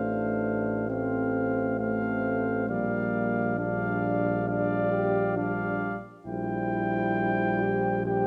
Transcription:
0.00 2.71 A1 soft
0.00 0.86 A3 soft
0.00 0.89 D4 medium
0.00 0.86 C5 soft
0.00 0.86 F5 soft
0.89 1.78 A3 soft
0.89 1.78 C4 medium
0.89 1.78 C5 soft
0.89 1.78 F5 soft
1.80 2.69 A3 soft
1.80 2.67 C4 medium
1.80 2.71 C5 soft
1.80 2.67 F5 soft
2.68 5.99 A#1 medium
2.68 3.57 G3 soft
2.68 3.60 A#3 medium
2.68 3.59 D5 soft
2.68 3.57 F5 soft
3.58 4.46 G3 soft
3.58 4.47 D4 medium
3.58 4.47 D5 soft
3.58 4.46 F5 soft
4.47 5.35 G3 soft
4.47 4.91 D4 medium
4.47 5.36 D5 soft
4.47 5.35 F5 soft
4.92 5.39 G4 medium
5.37 5.97 G3 medium
5.37 5.99 D4 medium
5.37 5.97 D5 soft
5.37 5.98 F5 soft
6.26 8.27 A#1 medium
6.26 8.02 G3 medium
6.26 7.63 E4 medium
6.26 8.03 C5 soft
6.26 8.03 G5 medium
7.61 8.05 G4 medium
8.06 8.27 G3 medium
8.06 8.27 G4 medium
8.06 8.27 C5 soft
8.06 8.27 G5 soft

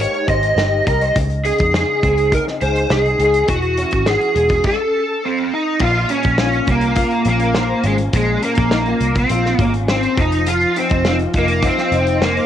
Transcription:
0.00 2.33 G#3 medium
0.00 1.45 D#4 medium
0.00 0.57 G4 medium
0.00 0.29 C5 medium
0.00 0.29 C#5 loud
0.00 closed hi-hat medium
0.14 closed hi-hat soft
0.28 0.51 G#1 medium
0.28 0.87 C5 medium
0.28 0.86 D#5 loud
0.28 kick medium
0.28 closed hi-hat medium
0.43 closed hi-hat soft
0.56 0.80 G1 medium
0.56 1.22 G4 medium
0.56 snare loud
0.87 1.10 C2 medium
0.87 1.02 A#4 medium
0.87 1.14 D#5 medium
0.87 kick medium
0.87 closed hi-hat medium
1.01 1.22 C5 medium
1.01 closed hi-hat medium
1.16 1.51 C#2 medium
1.16 3.49 C#3 medium
1.16 kick loud
1.16 closed hi-hat loud
1.30 closed hi-hat soft
1.45 2.32 D#4 medium
1.45 2.35 G#4 medium
1.45 closed hi-hat medium
1.58 1.83 F2 medium
1.58 kick medium
1.58 closed hi-hat soft
1.74 2.61 G#4 medium
1.74 snare loud
2.03 2.38 C#2 medium
2.03 3.54 C4 medium
2.03 kick medium
2.03 closed hi-hat medium
2.18 closed hi-hat soft
2.32 2.89 D#4 medium
2.32 2.41 A#4 loud
2.32 kick medium
2.32 closed hi-hat medium
2.48 snare soft
2.61 2.85 C#2 medium
2.61 3.19 G#4 medium
2.61 2.89 C5 loud
2.61 closed hi-hat medium
2.76 closed hi-hat soft
2.90 3.14 C2 medium
2.90 3.54 D#4 medium
2.90 3.49 G#4 medium
2.90 snare loud
3.06 closed hi-hat soft
3.19 3.42 C#2 medium
3.19 3.55 G#4 medium
3.19 closed hi-hat medium
3.34 closed hi-hat medium
3.48 3.84 E1 medium
3.48 4.71 E3 medium
3.48 4.09 F#4 medium
3.48 kick loud
3.48 closed hi-hat medium
3.62 closed hi-hat soft
3.77 5.21 C#4 medium
3.77 closed hi-hat medium
3.91 4.16 G#1 medium
3.91 kick medium
3.91 closed hi-hat soft
4.06 4.71 F#4 medium
4.06 4.66 G#4 medium
4.06 snare loud
4.21 closed hi-hat soft
4.35 4.59 E1 medium
4.35 4.70 G#3 medium
4.35 closed hi-hat medium
4.49 kick medium
4.49 closed hi-hat soft
4.64 5.49 A4 medium
4.64 kick loud
4.64 crash medium
5.25 5.51 C4 medium
5.54 5.83 D#4 medium
5.79 6.04 A#1 medium
5.79 8.12 A#2 medium
5.79 6.08 F4 loud
5.79 kick loud
5.79 crash medium
6.09 6.38 C#4 medium
6.09 6.66 C#4 medium
6.09 closed hi-hat medium
6.23 6.60 A#1 medium
6.23 kick medium
6.23 closed hi-hat soft
6.38 6.66 C#4 medium
6.38 6.95 F4 medium
6.38 snare loud
6.53 closed hi-hat soft
6.67 7.03 C2 medium
6.67 7.27 A#3 loud
6.67 7.25 C#4 medium
6.67 kick medium
6.67 closed hi-hat medium
6.81 closed hi-hat soft
6.96 8.71 F4 medium
6.96 kick medium
6.96 closed hi-hat medium
7.11 closed hi-hat soft
7.25 7.73 A#1 medium
7.25 7.82 C#4 medium
7.25 closed hi-hat medium
7.29 7.86 A#3 loud
7.39 closed hi-hat soft
7.54 9.89 C5 medium
7.54 snare loud
7.83 8.07 G#1 medium
7.83 7.94 G#3 medium
7.83 8.42 C#4 medium
7.83 closed hi-hat medium
7.98 closed hi-hat medium
8.13 8.37 A#1 medium
8.13 10.23 A#2 medium
8.13 8.43 G#3 medium
8.13 kick loud
8.13 closed hi-hat loud
8.42 9.18 A#3 medium
8.42 9.01 C#4 medium
8.42 closed hi-hat medium
8.55 8.93 A#1 medium
8.55 kick medium
8.55 closed hi-hat soft
8.71 8.88 D#4 medium
8.71 snare loud
8.86 9.30 F4 medium
8.86 closed hi-hat soft
9.00 9.24 C2 medium
9.00 closed hi-hat medium
9.15 9.59 C4 medium
9.15 kick medium
9.15 closed hi-hat medium
9.29 9.53 A#1 loud
9.29 10.79 F4 medium
9.29 closed hi-hat medium
9.46 snare soft
9.59 10.05 G#1 medium
9.59 9.71 A#3 medium
9.59 10.24 C#4 medium
9.59 kick medium
9.59 closed hi-hat medium
9.74 closed hi-hat medium
9.88 10.19 C4 medium
9.88 12.21 C5 medium
9.88 snare loud
10.03 closed hi-hat soft
10.17 10.64 F1 medium
10.17 10.46 F3 medium
10.17 10.48 D#4 medium
10.17 kick loud
10.17 closed hi-hat medium
10.32 closed hi-hat medium
10.46 12.46 F3 medium
10.46 10.77 F4 loud
10.46 closed hi-hat medium
10.61 closed hi-hat soft
10.76 11.06 C4 medium
10.76 11.34 D#4 medium
10.76 closed hi-hat medium
10.90 11.26 F1 medium
10.90 kick medium
10.90 closed hi-hat medium
11.05 11.15 C4 medium
11.05 11.64 F4 medium
11.05 snare loud
11.19 closed hi-hat soft
11.34 11.69 F1 medium
11.34 11.91 D#4 medium
11.34 kick medium
11.34 closed hi-hat medium
11.38 11.66 A#3 medium
11.48 closed hi-hat medium
11.62 12.24 C4 medium
11.62 12.46 F4 medium
11.62 kick medium
11.62 closed hi-hat medium
11.78 snare soft
11.92 12.38 F1 medium
11.92 12.46 D#4 medium
11.92 closed hi-hat medium
12.07 closed hi-hat soft
12.21 12.46 A#3 medium
12.21 12.46 C5 medium
12.21 snare loud
12.37 closed hi-hat soft

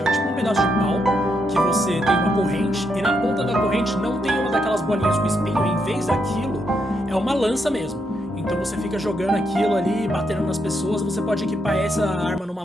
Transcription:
0.00 0.52 G2 medium
0.00 0.42 G3 medium
0.00 0.25 B3 soft
0.00 0.08 D4 soft
0.00 0.62 G4 soft
0.00 0.18 B4 medium
0.00 0.61 F#5 medium
0.00 0.58 G5 medium
0.00 0.57 D6 medium
0.00 0.61 F#6 medium
0.00 0.56 G6 medium
0.06 0.35 D4 medium
0.06 0.54 A5 medium
0.06 0.57 A6 loud
0.25 0.52 B3 soft
0.42 0.58 G3 soft
0.56 2.03 B1 medium
0.56 1.04 G5 medium
0.56 1.04 D6 medium
0.56 1.07 G6 loud
0.76 1.02 G3 medium
0.92 1.18 B3 medium
1.06 1.35 D4 medium
1.06 1.54 B4 medium
1.06 1.54 G5 medium
1.06 1.56 B5 medium
1.25 1.51 G4 medium
1.43 1.69 D4 medium
1.56 1.84 B3 medium
1.56 1.97 D5 medium
1.56 1.97 B5 medium
1.56 2.00 D6 loud
1.75 2.01 G3 medium
1.92 2.08 B2 soft
2.02 2.08 G#6 medium
2.07 3.53 B1 medium
2.07 3.03 G5 medium
2.07 3.03 D6 medium
2.07 3.07 G6 loud
2.25 2.52 G3 medium
2.41 2.68 D4 soft
2.59 2.85 G3 medium
2.74 3.01 G4 medium
2.90 3.17 D5 medium
3.05 3.33 D4 medium
3.05 3.52 F5 medium
3.05 3.55 F6 loud
3.24 3.50 G3 soft
3.39 3.56 B2 soft
3.54 5.02 C2 medium
3.54 4.25 D#5 medium
3.54 4.25 C6 medium
3.54 4.28 D#6 medium
3.73 3.98 G3 medium
3.88 4.14 C4 medium
4.04 4.31 D#4 medium
4.22 4.48 G4 soft
4.28 4.53 G#5 medium
4.28 4.54 G#6 loud
4.38 4.65 C5 medium
4.53 4.82 D#4 medium
4.53 5.02 G5 medium
4.53 5.02 D#6 medium
4.53 5.05 G6 medium
4.71 4.99 C4 soft
4.88 5.06 G3 soft
5.02 5.54 G#1 medium
5.02 5.53 D#5 medium
5.02 5.53 C6 medium
5.02 5.56 D#6 medium
5.22 5.50 G#3 soft
5.40 5.56 C4 soft
5.40 5.56 D#4 soft
5.55 6.09 A1 medium
5.55 6.06 D5 medium
5.55 6.06 A5 medium
5.55 6.10 D6 medium
5.75 6.03 C4 soft
5.93 6.09 D4 soft
5.93 6.09 F#4 soft
6.09 6.68 G1 medium
6.09 6.65 B4 medium
6.09 6.65 G5 medium
6.09 6.68 B5 medium
6.30 6.61 G3 soft
6.49 6.67 D4 soft
6.49 6.68 F4 soft
6.67 8.43 C2 medium
6.67 8.15 C5 medium
6.67 8.15 G5 medium
6.67 8.18 C6 medium
6.90 7.22 G3 soft
7.10 7.42 C4 soft
7.29 7.61 D#4 soft
7.50 7.81 G4 soft
7.71 8.02 D#4 soft
7.89 8.21 C4 soft
8.09 8.41 G3 soft
8.29 8.48 G2 soft
8.44 10.05 C2 soft
8.44 9.29 C5 medium
8.77 9.01 G3 soft
8.77 9.01 D#4 soft
9.03 9.27 C4 soft
9.03 9.28 D#4 soft
9.29 9.55 G3 soft
9.29 9.55 D#4 soft
9.29 9.57 G5 medium
9.55 9.82 C4 soft
9.55 9.82 D#4 soft
9.55 10.10 F5 medium
9.85 10.09 G3 soft
9.85 10.09 D#4 soft
10.08 11.63 D#2 medium
10.08 11.42 D#5 medium
10.39 10.62 G3 soft
10.39 10.63 D#4 soft
10.65 10.88 C4 soft
10.65 10.88 D#4 soft
10.91 11.14 G3 soft
10.91 11.14 D#4 soft
11.17 11.40 C4 soft
11.17 11.41 D#4 soft
11.43 11.67 G3 soft
11.43 11.67 D#4 soft
11.66 12.38 D#2 medium
11.66 12.38 D#5 medium
11.95 12.18 G3 soft
11.95 12.18 D#4 soft
12.21 12.38 A#3 soft
12.21 12.38 D#4 soft

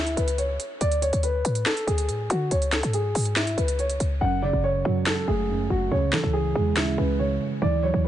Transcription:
0.00 0.16 D2 loud
0.00 0.16 E4 medium
0.07 closed hi-hat medium
0.17 0.58 C#2 loud
0.17 0.36 B4 medium
0.17 closed hi-hat medium
0.28 closed hi-hat medium
0.38 0.78 C#5 medium
0.38 closed hi-hat medium
0.60 closed hi-hat medium
0.81 1.12 D2 loud
0.81 1.00 D5 medium
0.81 closed hi-hat medium
0.92 closed hi-hat medium
1.02 1.22 C#5 medium
1.02 closed hi-hat medium
1.13 1.44 D2 loud
1.13 closed hi-hat medium
1.23 1.64 B4 medium
1.23 closed hi-hat medium
1.45 1.65 A2 loud
1.45 closed hi-hat medium
1.55 closed hi-hat medium
1.66 1.85 A4 loud
1.66 finger snap medium
1.66 snare loud
1.66 closed hi-hat medium
1.77 closed hi-hat medium
1.87 2.10 D2 loud
1.87 2.27 G#4 medium
1.87 closed hi-hat medium
1.98 closed hi-hat medium
2.09 2.29 A2 loud
2.09 closed hi-hat medium
2.30 2.50 D3 loud
2.30 2.49 F#4 medium
2.30 closed hi-hat medium
2.51 2.82 C#2 loud
2.51 2.71 C#5 medium
2.51 closed hi-hat medium
2.62 closed hi-hat medium
2.73 2.92 A4 medium
2.73 finger snap medium
2.73 snare medium
2.73 closed hi-hat medium
2.83 3.14 G#2 loud
2.83 closed hi-hat medium
2.93 3.34 G#4 medium
2.93 closed hi-hat medium
3.15 3.56 G#2 loud
3.15 open hi-hat loud
3.25 closed hi-hat medium
3.36 3.56 E4 medium
3.36 finger snap medium
3.36 snare loud
3.36 closed hi-hat medium
3.47 closed hi-hat medium
3.57 3.98 C#2 loud
3.57 3.77 B4 medium
3.57 closed hi-hat medium
3.68 closed hi-hat medium
3.79 4.19 C#5 medium
3.79 closed hi-hat soft
3.90 closed hi-hat medium
4.00 4.21 C#2 loud
4.00 closed hi-hat medium
4.21 4.52 F#1 loud
4.21 5.05 F#2 medium
4.21 4.41 F#5 medium
4.42 5.49 C#3 medium
4.42 4.62 D5 medium
4.53 4.84 F#1 loud
4.64 5.04 C#5 medium
4.85 5.26 F#2 loud
4.85 5.92 F#3 loud
5.06 5.47 F#2 medium
5.06 5.26 A4 medium
5.06 finger snap medium
5.06 snare loud
5.28 5.69 F#1 loud
5.28 5.92 A3 medium
5.28 5.68 G#4 medium
5.49 5.92 F#2 medium
5.70 5.91 F#1 loud
5.70 5.90 F#4 medium
5.91 6.14 C#2 loud
5.91 6.75 C#3 medium
5.91 6.11 C#5 medium
6.12 6.23 C#3 loud
6.12 7.19 E3 medium
6.12 6.32 A4 medium
6.12 finger snap medium
6.12 snare medium
6.24 6.54 C#2 loud
6.33 6.74 G#4 medium
6.55 6.78 E2 loud
6.55 7.62 G#3 medium
6.77 6.97 D2 loud
6.77 7.18 C#3 medium
6.77 6.97 E4 medium
6.77 finger snap medium
6.77 snare loud
6.98 7.39 C#2 loud
6.98 7.62 C#4 medium
6.98 7.17 B4 medium
7.19 7.62 C#3 medium
7.19 7.59 C#5 medium
7.62 7.93 D2 loud
7.62 8.08 E3 medium
7.62 7.81 D5 medium
7.83 8.08 F#3 medium
7.83 8.03 C#5 medium
7.94 8.08 D2 loud
8.04 8.08 B4 medium

